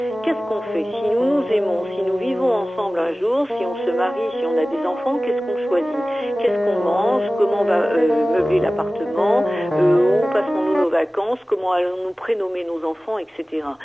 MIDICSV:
0, 0, Header, 1, 2, 480
1, 0, Start_track
1, 0, Key_signature, 6, "major"
1, 0, Tempo, 553506
1, 78, Time_signature, 6, 3, 24, 8
1, 1041, Tempo, 575264
1, 2961, Tempo, 546946
1, 3921, Tempo, 539084
1, 7761, Tempo, 523560
1, 9539, End_track
2, 0, Start_track
2, 0, Title_t, "Bassoon"
2, 0, Program_c, 0, 70
2, 0, Note_on_c, 0, 59, 72
2, 88, Note_on_c, 0, 57, 76
2, 101, Note_off_c, 0, 59, 0
2, 558, Note_off_c, 0, 57, 0
2, 575, Note_on_c, 0, 56, 58
2, 797, Note_off_c, 0, 56, 0
2, 802, Note_on_c, 0, 58, 71
2, 1033, Note_off_c, 0, 58, 0
2, 1039, Note_on_c, 0, 54, 60
2, 1272, Note_off_c, 0, 54, 0
2, 1278, Note_on_c, 0, 56, 65
2, 1516, Note_off_c, 0, 56, 0
2, 1521, Note_on_c, 0, 54, 69
2, 2701, Note_off_c, 0, 54, 0
2, 2959, Note_on_c, 0, 58, 77
2, 3203, Note_on_c, 0, 59, 73
2, 3216, Note_off_c, 0, 58, 0
2, 3430, Note_off_c, 0, 59, 0
2, 3435, Note_on_c, 0, 61, 68
2, 3673, Note_off_c, 0, 61, 0
2, 3688, Note_on_c, 0, 59, 75
2, 3922, Note_on_c, 0, 61, 73
2, 3935, Note_off_c, 0, 59, 0
2, 4041, Note_on_c, 0, 63, 78
2, 4054, Note_off_c, 0, 61, 0
2, 4146, Note_off_c, 0, 63, 0
2, 4152, Note_on_c, 0, 61, 78
2, 4395, Note_on_c, 0, 59, 92
2, 4408, Note_off_c, 0, 61, 0
2, 4635, Note_off_c, 0, 59, 0
2, 4646, Note_on_c, 0, 59, 67
2, 4882, Note_on_c, 0, 61, 64
2, 4896, Note_off_c, 0, 59, 0
2, 4999, Note_on_c, 0, 63, 71
2, 5012, Note_off_c, 0, 61, 0
2, 5108, Note_off_c, 0, 63, 0
2, 5114, Note_on_c, 0, 61, 84
2, 5361, Note_on_c, 0, 59, 76
2, 5375, Note_off_c, 0, 61, 0
2, 5479, Note_off_c, 0, 59, 0
2, 5492, Note_on_c, 0, 58, 76
2, 5588, Note_off_c, 0, 58, 0
2, 5593, Note_on_c, 0, 56, 84
2, 5840, Note_on_c, 0, 54, 89
2, 5854, Note_off_c, 0, 56, 0
2, 6075, Note_on_c, 0, 56, 82
2, 6088, Note_off_c, 0, 54, 0
2, 6308, Note_on_c, 0, 58, 84
2, 6322, Note_off_c, 0, 56, 0
2, 6542, Note_on_c, 0, 56, 91
2, 6555, Note_off_c, 0, 58, 0
2, 6791, Note_on_c, 0, 58, 81
2, 6804, Note_off_c, 0, 56, 0
2, 6910, Note_off_c, 0, 58, 0
2, 6926, Note_on_c, 0, 59, 90
2, 6978, Note_off_c, 0, 59, 0
2, 7039, Note_on_c, 0, 58, 94
2, 7279, Note_off_c, 0, 58, 0
2, 7293, Note_on_c, 0, 39, 94
2, 7523, Note_on_c, 0, 56, 84
2, 7536, Note_off_c, 0, 39, 0
2, 7772, Note_on_c, 0, 58, 70
2, 7786, Note_off_c, 0, 56, 0
2, 7886, Note_off_c, 0, 58, 0
2, 7895, Note_on_c, 0, 59, 78
2, 7946, Note_off_c, 0, 59, 0
2, 8001, Note_on_c, 0, 56, 94
2, 8248, Note_on_c, 0, 54, 81
2, 8261, Note_off_c, 0, 56, 0
2, 8365, Note_on_c, 0, 53, 87
2, 8379, Note_off_c, 0, 54, 0
2, 8483, Note_off_c, 0, 53, 0
2, 8497, Note_on_c, 0, 51, 97
2, 8726, Note_on_c, 0, 59, 94
2, 8740, Note_off_c, 0, 51, 0
2, 8956, Note_off_c, 0, 59, 0
2, 8961, Note_on_c, 0, 61, 92
2, 9188, Note_off_c, 0, 61, 0
2, 9194, Note_on_c, 0, 63, 80
2, 9431, Note_off_c, 0, 63, 0
2, 9445, Note_on_c, 0, 62, 91
2, 9539, Note_off_c, 0, 62, 0
2, 9539, End_track
0, 0, End_of_file